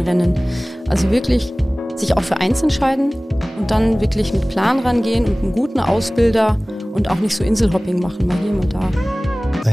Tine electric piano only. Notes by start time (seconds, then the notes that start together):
Already playing: B3 E4 G#4 C#5
0.06 B3 E4 G#4 D#5
0.98 B3 E4 G#4 C5
1.05 C#5
1.77 B3 E4 G#4 C#5
2.51 B3 E4 G#4 C#5
3.31 B4 E5
3.62 D#5 G#5
3.73 C#5 F#5
3.93 B4 E5
4.22 A#3 E4 F#4 C5
4.30 C#5
4.96 A#3 E4 F#4 C5
5.03 C#5
5.88 A#3 E4 F#4 C#5
6.67 G#3 D#4 F#4 C5
7.40 G#3 D#4 F#4 C5
8.32 G#3 D#4 F#4 A#4
8.93 G#3 C#4 D#4 B4
9.54 G#3 C#4 D#4 B4